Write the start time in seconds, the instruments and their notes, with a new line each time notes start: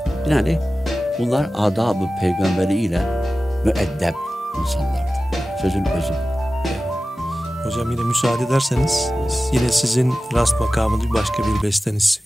0.04 upright bass C2, grand piano C3 A#3 D4 E4, twelve-string acoustic guitar D4, flute C5, kick, closed hi-hat
0.32 twelve-string acoustic guitar C4, closed hi-hat
0.46 flute D5
0.60 flute E5, closed hi-hat
0.86 twelve-string acoustic guitar D4, flute D5, snare, closed hi-hat
1.12 twelve-string acoustic guitar E4, flute E5, snare, closed hi-hat
1.26 flute D5
1.38 upright bass G2, flute C5, closed hi-hat
1.64 twelve-string acoustic guitar D4, flute E5, closed hi-hat
1.91 twelve-string acoustic guitar E4, flute G5, closed hi-hat
2.18 twelve-string acoustic guitar E4, closed hi-hat
2.43 twelve-string acoustic guitar D4, snare, closed hi-hat
2.70 twelve-string acoustic guitar E4, closed hi-hat
2.94 upright bass C2, grand piano G3 A#3 F4, twelve-string acoustic guitar D4, kick, closed hi-hat
3.23 twelve-string acoustic guitar C4, snare, closed hi-hat
3.49 closed hi-hat
3.75 twelve-string acoustic guitar D4, snare, closed hi-hat
4.01 twelve-string acoustic guitar E4, flute A5, closed hi-hat
4.15 flute C6
4.27 flute D6, closed hi-hat
4.53 upright bass C2, twelve-string acoustic guitar D4, flute C6, closed hi-hat
4.67 flute A#5
4.80 twelve-string acoustic guitar E4, flute G5, closed hi-hat
4.94 flute F5
5.06 twelve-string acoustic guitar E4, flute G5, closed hi-hat
5.20 flute A5
5.32 twelve-string acoustic guitar D4, flute F5, snare, closed hi-hat
5.46 flute G5
5.59 upright bass C2, twelve-string acoustic guitar E4, closed hi-hat
5.84 upright bass C2, grand piano C3 G3 E4, twelve-string acoustic guitar D4, clean electric guitar E5, kick, closed hi-hat
6.12 twelve-string acoustic guitar C4, snare, closed hi-hat
6.37 flute A5, closed hi-hat
6.51 flute A#5
6.65 twelve-string acoustic guitar D4, flute G5, snare, closed hi-hat
6.77 flute A5
6.90 twelve-string acoustic guitar E4, flute C6, closed hi-hat
7.03 flute D6
7.17 upright bass E2, flute C6, closed hi-hat
7.31 flute D6
7.43 twelve-string acoustic guitar D4, flute E6, closed hi-hat
7.71 twelve-string acoustic guitar E4, flute D6, closed hi-hat
7.85 flute E6
7.97 twelve-string acoustic guitar E4, flute D6, closed hi-hat
8.23 twelve-string acoustic guitar D4, flute C6, snare, closed hi-hat
8.39 flute A5
8.49 twelve-string acoustic guitar E4, flute C6, closed hi-hat
8.64 flute A#5
8.74 upright bass C2, grand piano C3 A3 E4 F4, twelve-string acoustic guitar D4, clean electric guitar A4, flute A5, kick, closed hi-hat
9.02 twelve-string acoustic guitar C4, flute G5, closed hi-hat
9.15 flute A#5
9.28 flute A5, snare, closed hi-hat
9.55 twelve-string acoustic guitar D4, snare, closed hi-hat
9.83 twelve-string acoustic guitar E4, snare, closed hi-hat
10.08 flute C6, snare, closed hi-hat
10.20 flute A5
10.33 upright bass C2, twelve-string acoustic guitar D4, flute C6, kick, closed hi-hat
10.46 flute D6
10.59 twelve-string acoustic guitar E4, flute C6, closed hi-hat
10.71 flute E6
10.84 twelve-string acoustic guitar E4, flute C6
10.89 closed hi-hat
10.99 flute A#5
11.11 twelve-string acoustic guitar D4, flute D6
11.16 snare, closed hi-hat
11.26 flute C6
11.41 upright bass C2, twelve-string acoustic guitar E4, snare
11.55 floor tom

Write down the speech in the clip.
Binaenaleyh bunlar adabı peygamberiyle müeddep insanlardı. Sözün özü bu. Eyvallah. Hocam yine müsaade ederseniz Buyurun. yine sizin rast makamında bir başka bir besteniz